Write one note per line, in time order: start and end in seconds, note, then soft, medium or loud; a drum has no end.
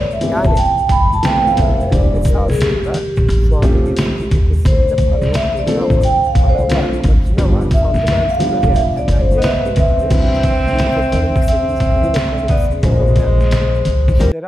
0.11 0.47 E5 medium
0.11 shaker soft
0.21 0.49 E3 medium
0.21 0.49 A3 medium
0.21 0.49 B3 medium
0.21 0.49 C4 medium
0.21 0.50 G4 medium
0.21 closed hi-hat medium
0.21 low conga medium
0.21 shaker soft
0.44 0.54 E1 medium
0.44 0.58 A5 medium
0.44 kick medium
0.44 shaker medium
0.55 0.92 G5 loud
0.55 closed hi-hat medium
0.55 shaker medium
0.78 shaker soft
0.89 1.17 G1 medium
0.89 1.01 B5 loud
0.89 kick medium
0.89 closed hi-hat medium
0.89 shaker medium
1.13 1.24 A5 loud
1.13 high conga medium
1.13 shaker soft
1.23 1.75 E3 medium
1.23 1.76 A3 medium
1.23 1.76 B3 medium
1.23 1.76 C4 medium
1.23 1.77 E4 medium
1.23 1.48 G5 loud
1.23 snare loud
1.23 closed hi-hat medium
1.23 shaker medium
1.47 1.53 F5 medium
1.47 high conga medium
1.47 shaker medium
1.57 1.85 F1 medium
1.57 1.82 E5 loud
1.57 kick medium
1.57 closed hi-hat medium
1.57 high conga soft
1.57 low conga medium
1.57 shaker soft
1.80 1.87 C5 medium
1.80 shaker soft
1.91 2.36 E1 loud
1.91 2.19 E3 medium
1.91 2.19 G3 medium
1.91 2.19 A#3 medium
1.91 2.20 D4 medium
1.91 2.20 G4 medium
1.91 2.28 D5 loud
1.91 kick loud
1.91 closed hi-hat medium
1.91 shaker medium
2.15 shaker soft
2.25 2.37 A#4 medium
2.25 kick medium
2.25 closed hi-hat medium
2.25 low conga medium
2.25 shaker soft
2.48 2.58 C2 medium
2.48 2.60 G#4 medium
2.48 snare soft
2.48 high conga medium
2.48 shaker medium
2.61 4.27 G4 medium
2.61 snare loud
2.61 closed hi-hat loud
2.61 shaker medium
2.84 shaker soft
2.94 closed hi-hat medium
2.94 low conga medium
2.94 shaker soft
3.16 3.27 A#1 medium
3.16 kick medium
3.16 shaker medium
3.28 3.55 A1 loud
3.28 closed hi-hat medium
3.28 shaker medium
3.51 shaker soft
3.62 3.89 C2 medium
3.62 4.05 F3 medium
3.62 4.06 A3 medium
3.62 4.06 C4 medium
3.62 4.06 C#4 medium
3.62 4.06 G4 medium
3.62 kick medium
3.62 closed hi-hat medium
3.62 shaker medium
3.86 high conga medium
3.86 shaker soft
3.96 snare loud
3.96 closed hi-hat medium
3.96 shaker medium
4.20 high conga medium
4.20 shaker soft
4.31 4.58 D#2 medium
4.31 kick medium
4.31 closed hi-hat medium
4.31 high conga soft
4.31 low conga medium
4.31 shaker soft
4.53 shaker medium
4.65 5.09 D2 loud
4.65 5.13 C5 loud
4.65 kick loud
4.65 closed hi-hat loud
4.65 shaker medium
4.89 shaker medium
4.98 kick medium
4.98 closed hi-hat medium
4.98 low conga medium
4.98 shaker soft
5.13 5.35 D5 medium
5.21 5.31 C2 medium
5.21 snare soft
5.21 high conga medium
5.21 shaker soft
5.34 5.45 E5 loud
5.34 snare loud
5.34 closed hi-hat loud
5.34 shaker medium
5.56 5.69 D5 medium
5.56 shaker soft
5.66 5.94 F3 medium
5.66 5.94 A3 medium
5.66 5.95 C4 medium
5.66 5.95 D4 medium
5.66 5.95 A4 medium
5.66 closed hi-hat medium
5.66 low conga medium
5.66 shaker soft
5.81 6.04 C5 loud
5.90 5.99 A1 medium
5.90 kick loud
5.90 shaker medium
6.01 6.24 G5 loud
6.01 closed hi-hat medium
6.01 shaker medium
6.23 6.49 F5 loud
6.23 shaker soft
6.35 6.62 C2 medium
6.35 kick medium
6.35 closed hi-hat medium
6.35 shaker medium
6.49 6.80 C5 medium
6.58 high conga medium
6.58 shaker soft
6.69 6.96 F3 medium
6.69 6.96 A3 medium
6.69 6.97 C4 medium
6.69 6.97 D4 medium
6.69 6.97 F4 medium
6.69 snare loud
6.69 closed hi-hat medium
6.69 shaker medium
6.93 high conga medium
6.93 shaker soft
7.04 7.31 G#1 medium
7.04 kick loud
7.04 closed hi-hat medium
7.04 high conga soft
7.04 low conga medium
7.04 shaker soft
7.26 shaker medium
7.37 7.82 G1 loud
7.37 7.65 F3 medium
7.37 7.65 G3 medium
7.37 7.65 B3 medium
7.37 7.65 D4 medium
7.37 7.66 G4 medium
7.37 kick loud
7.37 closed hi-hat loud
7.37 shaker medium
7.61 shaker soft
7.71 8.32 E5 loud
7.71 kick loud
7.71 closed hi-hat medium
7.71 low conga medium
7.71 shaker soft
7.94 8.03 F1 loud
7.94 snare soft
7.94 high conga medium
7.94 shaker soft
8.06 snare loud
8.06 closed hi-hat medium
8.06 shaker medium
8.29 8.76 F5 loud
8.29 shaker soft
8.39 9.37 F3 medium
8.39 9.38 G3 medium
8.39 9.38 B3 medium
8.39 9.38 D4 medium
8.39 9.38 G4 medium
8.39 closed hi-hat medium
8.39 low conga medium
8.39 shaker soft
8.63 8.72 E1 loud
8.63 kick loud
8.63 shaker medium
8.74 8.85 E5 loud
8.74 closed hi-hat medium
8.74 shaker medium
8.97 9.19 D5 loud
8.97 shaker soft
9.08 9.35 G1 loud
9.08 kick medium
9.08 closed hi-hat medium
9.08 shaker medium
9.21 9.44 C5 loud
9.31 high conga medium
9.31 shaker medium
9.37 9.42 B3 medium
9.37 9.43 D#5 medium
9.42 9.59 B3 medium
9.42 10.08 B4 medium
9.42 9.60 E5 loud
9.42 snare loud
9.42 closed hi-hat medium
9.42 shaker medium
9.65 high conga medium
9.65 shaker soft
9.76 10.04 C#2 medium
9.76 11.44 C4 loud
9.76 11.47 E5 loud
9.76 kick loud
9.76 closed hi-hat medium
9.76 high conga soft
9.76 low conga medium
9.76 shaker soft
9.99 shaker soft
10.10 11.09 C2 medium
10.10 10.37 G3 medium
10.10 10.38 C4 medium
10.10 10.38 D4 medium
10.10 10.38 E4 medium
10.10 10.38 B4 medium
10.10 kick loud
10.10 closed hi-hat medium
10.10 crash loud
10.10 shaker medium
10.34 high conga soft
10.34 shaker soft
10.43 kick medium
10.43 closed hi-hat medium
10.43 low conga medium
10.43 shaker soft
10.67 snare soft
10.67 high conga medium
10.67 shaker soft
10.79 snare medium
10.79 closed hi-hat medium
10.79 shaker medium
11.02 shaker soft
11.12 11.40 E2 medium
11.12 closed hi-hat medium
11.12 low conga medium
11.12 shaker soft
11.36 kick medium
11.36 shaker medium
11.46 12.46 C4 medium
11.46 12.53 E5 loud
11.46 closed hi-hat medium
11.46 shaker medium
11.69 shaker soft
11.80 12.79 C2 medium
11.80 kick medium
11.80 closed hi-hat medium
11.80 shaker soft
12.04 high conga medium
12.04 shaker soft
12.14 snare loud
12.14 closed hi-hat medium
12.14 shaker medium
12.38 high conga medium
12.38 shaker soft
12.48 12.65 B3 medium
12.48 12.66 D5 medium
12.48 kick medium
12.48 closed hi-hat medium
12.48 high conga soft
12.48 low conga medium
12.48 shaker soft
12.71 shaker soft
12.83 13.82 A#1 loud
12.83 13.35 G#3 medium
12.83 14.16 G#3 medium
12.83 13.35 A#3 medium
12.83 13.36 C#4 medium
12.83 13.36 F4 medium
12.83 12.93 G#4 medium
12.83 14.24 C5 loud
12.83 kick loud
12.83 closed hi-hat medium
12.83 shaker medium
12.91 13.39 A#4 medium
13.07 high conga soft
13.07 shaker soft
13.16 kick medium
13.16 closed hi-hat medium
13.16 low conga medium
13.16 shaker soft
13.40 snare soft
13.40 high conga medium
13.40 shaker soft
13.51 snare loud
13.51 closed hi-hat medium
13.51 shaker medium
13.75 shaker soft
13.85 14.13 C#2 medium
13.85 closed hi-hat medium
13.85 low conga medium
13.85 shaker soft
14.08 kick medium
14.08 shaker medium
14.19 14.32 D#2 loud
14.19 14.32 G3 medium
14.19 14.32 C#4 medium
14.19 14.32 D#4 medium
14.19 14.32 F4 medium
14.19 14.32 A#4 medium
14.19 closed hi-hat medium
14.19 shaker medium